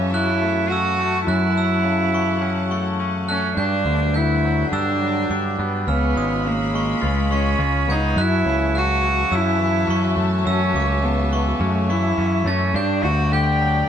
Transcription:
Already playing: clean electric guitar F#2 C#3 E3, picked electric bass F#2, cello C#4, string section F#4 E5 A5, glockenspiel A6
0.14 clean electric guitar C#4, cello E4, glockenspiel F#6
0.42 clean electric guitar A3
0.70 clean electric guitar C#4, cello F#4, glockenspiel E6
0.99 clean electric guitar A3
1.27 clean electric guitar F#2, picked electric bass F#2, cello E4, string section F#5, glockenspiel F#6
1.58 glockenspiel E6
1.84 clean electric guitar C#3
2.14 clean electric guitar E3, glockenspiel C#6
2.42 clean electric guitar C#4
2.71 clean electric guitar A3, glockenspiel C#6
3.00 clean electric guitar C#4
3.29 clean electric guitar A3, cello C#4, glockenspiel F#6
3.56 picked electric bass G2, clean electric guitar G2, string section F#3 B4 G5, cello D4, glockenspiel G6
3.85 picked electric bass D2, clean electric guitar D3
4.14 clean electric guitar D3, cello E4, glockenspiel G6
4.45 clean electric guitar F#3
4.72 picked electric bass G2, cello D4, clean electric guitar D4, glockenspiel E6
5.01 clean electric guitar F#3
5.30 picked electric bass G2, clean electric guitar D4, glockenspiel D6
5.59 picked electric bass G2, clean electric guitar B3
5.87 picked electric bass C#2, clean electric guitar C#3, cello B3, string section F4 C#5 B5, glockenspiel F6
6.17 picked electric bass G#1, clean electric guitar G#3, glockenspiel D#6
6.45 clean electric guitar C#3, cello A#3
6.74 clean electric guitar G#3, glockenspiel C#6
7.01 picked electric bass C#2, cello G#3, clean electric guitar F4
7.31 clean electric guitar G#3, cello C#4, glockenspiel C#6
7.59 picked electric bass C#2, clean electric guitar F4
7.88 picked electric bass C#2, clean electric guitar B3, cello D#4, glockenspiel G#6
8.16 picked electric bass F#2, clean electric guitar F#2, string section F#4 E5 A5, glockenspiel F#6
8.21 cello E4
8.45 picked electric bass C#2, clean electric guitar C#3
8.73 clean electric guitar C#3, glockenspiel F#6
8.78 cello F#4
9.02 clean electric guitar E3
9.31 picked electric bass F#2, clean electric guitar C#4, glockenspiel E6
9.36 cello E4
9.59 clean electric guitar E3
9.87 picked electric bass F#2, clean electric guitar C#4, glockenspiel C#6
10.16 picked electric bass F#2, clean electric guitar A3
10.45 clean electric guitar F#2, picked electric bass F#2, cello C#4, glockenspiel E6
10.73 picked electric bass C#2, clean electric guitar C#3, glockenspiel D6
11.03 clean electric guitar C#3, cello B3
11.32 clean electric guitar E3, glockenspiel C#6
11.60 picked electric bass F#2, cello A3, clean electric guitar C#4
11.90 clean electric guitar E3, cello E4, glockenspiel C#6
12.17 picked electric bass F#2, clean electric guitar C#4
12.44 picked electric bass F#2, clean electric guitar A3, cello C#4, glockenspiel A6
12.74 picked electric bass G2, clean electric guitar G2, cello D4, string section D5 G5, glockenspiel G6
13.03 picked electric bass D2, clean electric guitar D3, cello F#4
13.32 clean electric guitar D3, cello G4, glockenspiel G6
13.61 clean electric guitar F#3

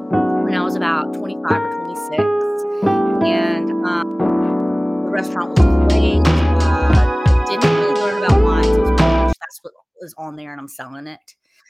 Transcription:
Already playing: felt piano F#3 A3 B3 D4 E4
0.10 felt piano F#3 G#3 B3, nylon-string guitar F#4
0.15 felt piano C#4 D#4
1.50 nylon-string guitar A#4
2.18 nylon-string guitar G#4
2.82 felt piano G3 A3 B3 D4
2.86 felt piano E4, nylon-string guitar G4
3.21 nylon-string guitar E4
4.19 felt piano F#3 A3 B3
4.24 felt piano D4 E4
5.56 analog synth bass C#2, felt piano F#3 G#3 B3 C#4, nylon-string guitar F4, analog synth pad B4 G#5 D#6, kick, closed hi-hat
5.61 felt piano D#4
5.90 closed hi-hat
6.14 analog synth bass D#2
6.25 snare, clap, closed hi-hat
6.60 closed hi-hat
6.81 analog synth bass C#2
6.90 nylon-string guitar F4, kick
6.95 nylon-string guitar F#4, closed hi-hat
7.26 kick, closed hi-hat
7.61 nylon-string guitar G#4, snare, clap, closed hi-hat
7.96 open hi-hat
8.28 analog synth bass A1, felt piano G3 A3 B3, nylon-string guitar A4, analog synth pad G5 D6, kick, closed hi-hat
8.32 felt piano D4 E4
8.63 closed hi-hat
8.84 analog synth bass B1, nylon-string guitar G4
8.98 nylon-string guitar E4, snare, clap, closed hi-hat

